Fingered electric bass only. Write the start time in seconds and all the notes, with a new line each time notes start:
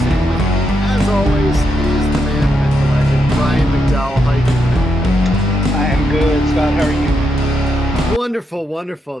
0.10 E1
0.39 F#1
0.68 G1
1.26 D1
1.55 D1
2.42 C#1
3.30 B0
3.59 C#1
4.17 B0
4.75 E1
5.04 F#1
5.33 G1
5.92 D1
6.21 D1
7.08 C#1
7.94 B0